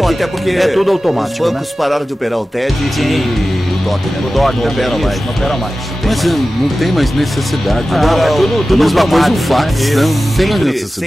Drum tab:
CC |x-------|xxxxxxxx|xxxxxxxx|xxxxxxxx|
SD |--------|----o---|----o---|----o---|
BD |o-------|o-o--o-o|o-o--o-o|o-o--o-o|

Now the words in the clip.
Não, até porque é tudo automático. os bancos né? pararam de operar o TED Sim. e o DOC, né? O não, DOC não também, operam isso, mais. não operam bancos, mais. Não Mas mais. não tem mais necessidade. Ah, né? é tudo- tudo a mesma coisa o automático, fax, né? né? Isso. Não tem mais Sempre, necessidade.